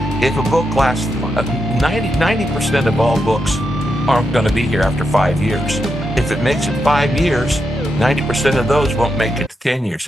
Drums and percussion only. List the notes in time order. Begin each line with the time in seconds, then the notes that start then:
0.11 ride
0.45 snare, ride
0.79 kick, ride
1.12 ride
1.46 ride
1.80 kick, ride
2.14 kick, ride
2.47 ride
2.81 ride
3.15 snare, ride
3.48 kick, ride
3.81 ride
4.15 snare, ride
4.48 kick, ride
4.83 kick, ride
5.16 ride
5.50 ride
5.83 snare, ride
6.17 kick, ride
6.51 ride
6.85 snare, ride
7.17 kick, crash
7.51 kick, ride
7.85 ride
8.18 ride
8.51 snare, ride
8.85 kick, ride
9.19 ride